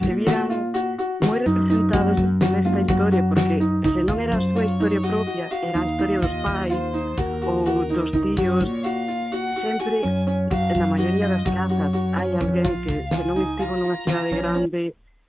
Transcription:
Already playing: F#4
0.03 A#2, kick, closed hi-hat
0.27 F#4, snare, closed hi-hat
0.50 F4, closed hi-hat
0.74 F#4, closed hi-hat
0.98 F#4, closed hi-hat
1.22 F#4, snare, closed hi-hat
1.46 F#2 D#4, closed hi-hat
1.70 D#4, snare, closed hi-hat
1.92 F#2 G#3 A#3 C#4 F#4, kick, closed hi-hat
2.17 F#2, kick, closed hi-hat
2.41 F#4, snare, closed hi-hat
2.64 G#3 A#3 C#4 F4 F#4, closed hi-hat
2.88 F#2 F#4, kick, closed hi-hat
3.12 F#4, closed hi-hat
3.36 F#4, snare, closed hi-hat
3.60 D#4, closed hi-hat
3.84 C#2 D#4, kick, snare, closed hi-hat
4.08 D#2 F4, kick, closed hi-hat
4.32 F#2 C5, kick, closed hi-hat
4.55 F4 C#5, closed hi-hat
4.80 D#4, closed hi-hat
5.03 F#4 D#5, closed hi-hat
5.27 F#4, closed hi-hat
5.51 F#4 F5, closed hi-hat
5.75 D#2 D#4, closed hi-hat
5.99 D#4, closed hi-hat
6.22 D#2 F4 D#5, kick, closed hi-hat
6.46 D#2, kick, closed hi-hat
6.70 F4 C5, closed hi-hat
6.93 D#4, closed hi-hat
7.18 D#2 F#4 A#4, kick, closed hi-hat
7.42 F#4, closed hi-hat
7.64 F#4 A#4, closed hi-hat
7.89 D#4, closed hi-hat
8.13 C#2 D#4, kick, closed hi-hat
8.36 F#2 F#4 C#5, kick, closed hi-hat
8.60 A#2, kick, closed hi-hat
8.83 F#4 F5, closed hi-hat
9.08 F4, closed hi-hat
9.32 F#4 F#5, closed hi-hat
9.56 F#4, closed hi-hat
9.79 F#4 G#5, closed hi-hat
10.03 F#2 C#4, closed hi-hat
10.27 C#4, closed hi-hat
10.51 F#2 F#4 F5, kick, closed hi-hat
10.75 F#2, kick, closed hi-hat
10.98 F#4 D#5, closed hi-hat
11.22 F4, closed hi-hat
11.45 F#2 F#4 C#5, kick, closed hi-hat
11.69 F#4, closed hi-hat
11.93 F#4, closed hi-hat
12.17 C#4, closed hi-hat
12.41 F2 C#4, kick, closed hi-hat
12.64 A#1 F4 F5, kick, closed hi-hat
12.88 C#2, kick, closed hi-hat
13.11 F4 G#5, snare, closed hi-hat
13.36 D#4, closed hi-hat
13.59 F4 A#5, closed hi-hat
13.84 F4, closed hi-hat
14.07 F4 A#5, snare, closed hi-hat
14.31 A#1 C#4, snare, closed hi-hat
14.55 C#4, closed hi-hat

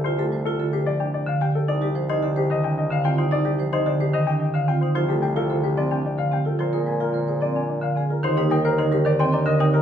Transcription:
Already playing: C2
0.04 F4 C5
0.18 A3 G4 A4
0.32 G3 C5
0.45 F4 A4
0.59 D3 A4
0.73 G4 C5
0.86 F3 D5
1.00 D4 G5
1.14 D5
1.27 D3 F5
1.41 G4 G5
1.55 A4
1.68 C2 D#4 D5
1.81 G3 G4
1.95 F3 C5
2.09 D#4 C5 D#5
2.23 D3 G4 D5
2.36 G4 C5
2.50 D#3 D#5
2.64 D4 G5
2.78 D#5
2.91 D3 F5
3.04 C4 F4 G5
3.18 D#4 C5
3.31 D#4 D5
3.45 G3 G4
3.58 F3 C5
3.73 D#4 C5 D#5
3.86 D3 G4 D5
4.00 G4 C5
4.14 D#3 D#5
4.27 D4 G5
4.40 D#5
4.54 D3 F5
4.68 C4 F4 G5
4.81 D#4 C5
4.95 C2 F3 F4 C5
5.09 A3 G4 A4
5.22 G3 C5 G5
5.36 F4 A4 F5
5.50 D3 A4 C5
5.63 G4 C5
5.77 F3 C4 D5
5.91 D4 G5
6.06 D5
6.18 D3 F5
6.31 C4 G4 G5
6.45 F4 A4
6.59 A#2 F3 F4 C5
6.73 A#3 G#4 A#4
6.86 G#3 C5 G#5
7.00 F4 A#4 F5
7.13 D3 A#4 C5
7.28 G#4 C5
7.40 F3 C4 D5
7.55 D4 G#5
7.69 D5
7.82 D3 F5
7.96 C4 G#4 G#5
8.10 F4 A#4
8.23 D#2 D#3 D#4 C5 C6
8.37 A#3 D#4 G4
8.50 G3 A#4 G5 D#6
8.65 A#4 C5
8.78 D3 D#4 C5 D#5
8.92 G3 G4 A#4
9.05 D#3 C5 D5
9.19 C4 G5 C6
9.32 C4 D4 D5 A#5
9.46 D3 A#4 D#5
9.59 C4 D#4 G5 D#6
9.74 G4 A#4

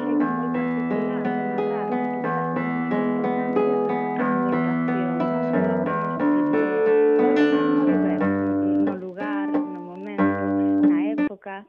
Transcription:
Already playing: D2 D3 B3 D4
0.20 E2
0.54 E3
0.90 G#3
1.25 B3
1.58 G#4
1.92 B3
2.24 E2
2.56 E3
2.91 G#3
3.24 B3
3.56 G#4
3.89 B3
4.19 E2
4.52 E3
4.88 B3
5.20 E4
5.53 F#2
5.86 E2
6.19 D2
6.53 D3
6.86 A3
7.19 B3
7.36 D4
7.52 E2
7.87 F#2
8.20 G2
8.87 muted nylon-string guitar stroke
9.20 D4
9.54 muted nylon-string guitar stroke
10.18 G2
10.83 muted nylon-string guitar stroke
11.18 D4

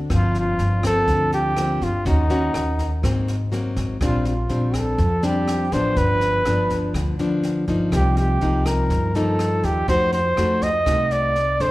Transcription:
0.10 G1 G2 F3 A#3 C4, kick, cross-stick, snare
0.14 F4
0.35 snare
0.39 F4
0.59 G1, snare
0.83 F3 A#3 C4 A4, kick, cross-stick, snare
1.08 D2 D3, kick, snare
1.32 G4, snare
1.56 F3 A#3 C4, cross-stick, snare
1.81 G1 F4, kick, snare
2.05 D#2 D#3 A#3 C#4 D#4 F#4, kick, snare
2.30 A#3 C#4 F#4, snare
2.54 D#2, cross-stick, snare
2.79 kick, snare
3.03 G#1 G#2 F#3 A#3 C4, kick, cross-stick, snare
3.28 snare
3.52 F#3 A#3 C4, snare
3.76 G#1, kick, snare
4.01 A#1 A#2 G3 C4 D4 F4, kick, cross-stick, snare
4.25 F4, snare
4.49 A#1 G3 C4 D4, snare
4.74 A4, kick, cross-stick, snare
4.98 F2 F3, kick, snare
5.23 G3 C4 D4 G4, snare
5.48 cross-stick, snare
5.72 A1 F3 B3 D4 C5, kick, snare
5.96 G1 G2 B4, kick, snare
6.21 snare
6.45 G1 F3 B3 D4, cross-stick, snare
6.70 kick, snare
6.94 D2 D3, kick, cross-stick, snare
7.19 F3 B3 D4, snare
7.43 snare
7.68 G1 F3 A#3 D#4, kick, snare
7.92 C2 C3 G4, kick, cross-stick, snare
8.17 G4, snare
8.41 C2 F3 A#3 D#4, snare
8.66 A#4, kick, cross-stick, snare
8.90 G2, kick, snare
9.15 F3 A#3 D#4 A4, snare
9.39 cross-stick, snare
9.63 D#2 G4, kick, snare
9.88 F2 F3 A3 D#4 F#4 C5, kick, snare
10.12 C5, snare
10.37 F2 A3 D#4 F#4, cross-stick, snare
10.62 D#5, kick, snare
10.86 C2 C3 A3 D#4 F#4, kick, cross-stick, snare
11.11 D5, snare
11.36 snare
11.60 F2 D4 A4 C5, kick, snare

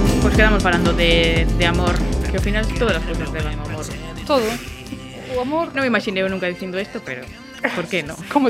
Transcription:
Already playing: F3 C4 D#4 F4 G#4
0.09 C2, closed hi-hat
0.22 C2, closed hi-hat
0.34 F3 C4 D#4 F4 G#4, kick, closed hi-hat
0.60 F1, closed hi-hat
0.73 F1 F3 C4 D#4 F4 G#4, snare, closed hi-hat
0.85 kick, snare, closed hi-hat
0.98 closed hi-hat
1.11 G#1 F3 C4 D#4 F4 G#4, closed hi-hat, high conga
1.24 G#1, closed hi-hat
1.36 kick, closed hi-hat
1.49 closed hi-hat
1.62 C2 F3 C4 D#4 F4 G#4, closed hi-hat
1.74 C2, closed hi-hat
1.87 kick, snare, closed hi-hat
2.00 F3 C4 D#4 F4 G#4, closed hi-hat, high conga
2.12 C2, closed hi-hat
2.25 C2, closed hi-hat
2.38 kick, closed hi-hat
2.63 G#1, closed hi-hat
2.76 G#1, closed hi-hat
2.89 kick, snare, closed hi-hat
3.02 closed hi-hat
3.14 G#1, closed hi-hat, high conga
3.27 G#1, closed hi-hat
3.40 kick, closed hi-hat
3.52 closed hi-hat, high conga
3.65 G#2, closed hi-hat
3.78 G#1, closed hi-hat
3.90 kick, snare, closed hi-hat
4.03 closed hi-hat
4.16 D#2, closed hi-hat
4.29 D#2, closed hi-hat
4.41 kick, closed hi-hat
4.54 closed hi-hat
4.67 G#1, closed hi-hat
4.79 G#1, snare, closed hi-hat
4.92 kick, snare, closed hi-hat
5.05 closed hi-hat
5.18 C2, closed hi-hat, high conga
5.30 C2, closed hi-hat
5.43 kick, closed hi-hat
5.56 closed hi-hat
5.68 G#1, kick, closed hi-hat
5.81 G#1, closed hi-hat
5.94 kick, snare, closed hi-hat
6.07 closed hi-hat, high conga
6.19 G#1, closed hi-hat
6.32 G#1, closed hi-hat

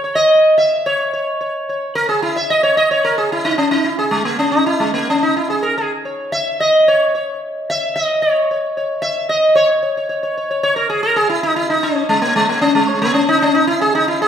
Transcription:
0.04 C#5
0.15 D#5
0.58 E5
0.86 C#5
1.13 C#5
1.41 C#5
1.69 C#5
1.95 A#4
2.09 G#4
2.22 E4
2.36 E5
2.50 D#5
2.63 C#5
2.77 D#5
2.91 C#5
3.05 A#4
3.18 G#4
3.32 E4
3.45 D#4
3.58 C#4
3.71 D#4
3.85 E4
3.99 G#4
4.11 G#3
4.25 A#3
4.39 C#4
4.52 D#4
4.66 E4
4.80 G#3
4.94 A#3
5.10 C#4
5.23 D#4
5.37 E4
5.50 G#4
5.63 A#4
5.78 G#4
6.05 C#5
6.32 E5
6.60 D#5
6.88 C#5
7.15 C#5
7.70 E5
7.96 D#5
8.22 C#5
8.51 C#5
8.77 C#5
9.02 E5
9.29 D#5
9.55 C#5
9.69 C#5
9.83 C#5
9.97 C#5
10.09 C#5
10.23 C#5
10.37 C#5
10.51 C#5
10.63 C#5
10.76 A#4
10.90 G#4
11.03 A#4
11.16 G#4
11.29 E4
11.43 D#4
11.56 E4
11.70 D#4
11.83 C#4
11.95 C#5
12.09 G#3
12.22 A#3
12.36 G#3
12.49 A#3
12.61 C#4
12.75 G#3
12.88 C#5
13.02 A#3
13.14 C#4
13.29 D#4
13.38 C#4 D#4
13.55 D#4
13.67 E4
13.81 G#4
13.95 D#4
14.08 E4
14.22 G#4

